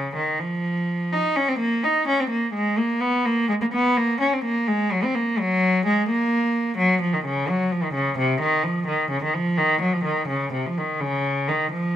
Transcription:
Already playing: C#3
0.16 D#3
0.39 F3
1.12 D#4
1.36 C#4
1.48 C4
1.59 A#3
1.83 D#4
2.07 C#4
2.20 C4
2.30 A#3
2.54 G#3
2.78 A#3
3.01 B3
3.26 A#3
3.49 G#3
3.61 A#3
3.73 B3
3.97 A#3
4.20 C#4
4.33 C4
4.44 A#3
4.67 G#3
4.92 F#3
5.04 C4
5.15 A#3
5.39 F#3
5.86 G#3
6.09 A#3
6.78 F#3
7.01 F3
7.13 D#3
7.25 C#3
7.48 F#3
7.72 F3
7.83 D#3
7.94 C#3
8.18 C3
8.41 D#3
8.64 F3
8.87 D#3
9.10 C#3
9.23 D#3
9.34 F3
9.58 D#3
9.81 F#3
9.93 F3
10.04 D#3
10.28 C#3
10.52 C3
10.66 F3
10.78 D#3
11.00 C#3
11.48 D#3
11.72 F3

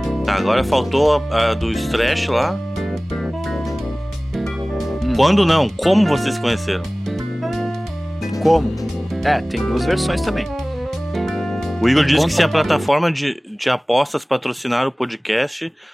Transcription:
Already playing: G3 A#3 C4 D4 E4
0.03 C2 E3 A#3 D4, kick, hi-hat pedal, ride
0.25 snare, ride
0.37 G2 G3 A3 B3 D4 F4 A4, kick, snare, ride
0.59 kick
0.72 F2 A#3, kick, hi-hat pedal, ride
0.83 snare
0.92 B3, snare, ride
1.05 D2 D4, kick, ride
1.39 E2, kick, hi-hat pedal, ride
1.61 kick, ride
1.74 D2 D3 F3 A3 C4 D4 E4 F4, kick, ride
1.85 C2
1.95 A1, snare, ride
2.07 F2 A#3, kick, hi-hat pedal, ride
2.28 C4, ride
2.42 G2 D4, kick, ride
2.76 F2 G3 A3 B3 D4 F4 A4, kick, hi-hat pedal, ride
2.97 ride
3.10 E2 E3 G3 A#3 C4 D4 E4, kick, ride
3.33 E4
3.44 D2 F#3 A3 B3 C#4 D#4, kick, hi-hat pedal, ride
3.65 G3 A#3 C4 D4 E4, snare, ride
3.78 A#1 D4, kick, ride
4.12 C2, kick, hi-hat pedal, ride
4.33 G3 A#3 E4, kick, ride
4.46 C#2 G3 A#3 E4 G4 C#5, kick, ride
4.70 D4
4.80 D#2, kick, snare, hi-hat pedal, ride
4.92 C#2
5.02 A#1, kick, ride
5.14 E2 C#4, kick, ride
5.48 F#2, kick, hi-hat pedal, ride
5.69 F#2, ride
5.82 G2 G3 A3 B3 D4 F4, kick, ride
6.05 F4
6.16 A2, kick, hi-hat pedal, ride
6.37 ride
6.50 F2 D4, kick, ride
6.84 G2, kick, hi-hat pedal, ride
7.06 F3 A3 D4, ride
7.18 B2 F3 A3 B3 D4 F4, kick, ride
7.42 F4
7.53 A2, kick, hi-hat pedal, ride
7.74 ride
7.87 E2 D4, kick, ride
8.21 G2 E3 C4 D4 E4 G#4, snare, hi-hat pedal
8.32 snare
8.44 snare
8.55 A2 E3 A3 B3 C4 G4, kick, crash
8.76 snare
8.89 F2, kick, hi-hat pedal, ride
9.10 G3 C4 E4, ride
9.22 E2, kick, ride
9.44 E2
9.56 C2 E3 A3 B3 C4 G4, kick, hi-hat pedal, ride
9.77 F4, snare, ride
9.90 D2 D3 E3 F#3 A3 C4 D4 E4 F#4, kick, ride
9.94 F#4
10.12 E4, kick
10.25 A1, kick, hi-hat pedal, ride
10.29 D4
10.46 A1 C#4, ride
10.59 D2, kick, ride
10.63 C4
10.74 B3
10.80 D2
10.85 C4
10.93 E2, kick, hi-hat pedal, ride
10.97 D4
11.14 G3 B3 F4 A4, ride
11.27 G2 F3 A3 B3 D4 G4, kick, ride
11.61 F2, kick, hi-hat pedal, ride
11.83 ride
11.96 E2 E3 C4 D4 G#4, kick, ride
12.30 G#2 D4, kick, hi-hat pedal, ride
12.51 E4, ride
12.63 G2 F3 G3 A3 B3 D4 F4 G4 A4, kick, ride

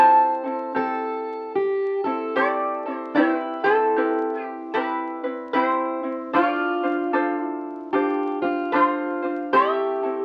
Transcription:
Already playing: C4 E4 G4 A4 C5 A5
0.44 C4 E4 A4
0.75 C4 E4 G4 A4
1.55 G4
2.04 C4 E4 A4
2.36 C4 E4 G4 A4 D5
2.86 C4 E4 A4
2.97 C5
3.15 C4 E4 G4 B4
3.19 B4
3.64 C4 E4 A4 B4
3.96 C4 E4 G4 B4
4.42 G4
4.74 C4 E4 G4 B4
5.23 C4 D4 E4 B4
5.53 C4 E4 G4 C5
6.03 C4 E4
6.33 D4 F4 A4 C5 D5
6.83 D4 F4 C5
7.13 D4 F4 A4 C5
7.40 E4
7.93 D4 F4 G4 A4 C5
8.42 D4 F4 C5
8.72 D4 F4 A4 C5
9.22 D4 F4 C5
9.53 C4 E4 G4 A4 E5
10.03 C4 E4 A4

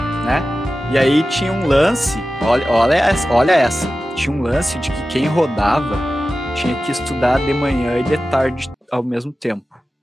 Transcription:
Already playing: A1 D3 F3 A#3 D4 F4 A4 D5
0.12 closed hi-hat
0.27 A#1 A#2 D3 G3 C4 D4 F4, kick, closed hi-hat
0.32 G4
0.65 F4, kick, closed hi-hat
0.83 A#1
0.99 D3 G3 C4 F4, snare, closed hi-hat
1.35 A#1, closed hi-hat
1.65 C5
1.70 D3 G3 C4 F4 A#4, kick, closed hi-hat
2.05 G4, kick, closed hi-hat
2.40 D2 D3 G3 C4 F4, snare, closed hi-hat
2.76 D2, closed hi-hat
3.09 D#2 D#3 G3 A#3 C4 F4 G4, kick, closed hi-hat
3.14 G4
3.47 F4, closed hi-hat
3.65 D#2
3.81 D#3 G3 C4 F4, snare, closed hi-hat
4.00 snare
4.17 D#2, closed hi-hat
4.52 D#3 G3 C4 D#4 F4, kick, closed hi-hat
4.87 A#3 C4 D#4 F4 G4, kick, closed hi-hat
5.22 G2 D#3 G3 C4 D#4 F4, snare, closed hi-hat
5.58 C2 D4, kick, closed hi-hat
5.90 D2 D3 A3 C4 D4 F4, kick, closed hi-hat
5.94 C4 F4 A4
6.29 F4, kick, closed hi-hat
6.46 D2
6.64 D3 A3 C4 F4, snare, closed hi-hat
6.99 D2, closed hi-hat
7.34 D3 A3 C4 F4 A4, kick, closed hi-hat
7.70 F4, kick, closed hi-hat
8.05 F2 D3 A3 C4 F4, snare, closed hi-hat
8.40 F1, closed hi-hat

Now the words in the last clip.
né? E aí tinha um lance. Olha, olha, essa, olha essa. Tinha um lance de que quem rodava tinha que estudar de manhã e de tarde ao mesmo tempo,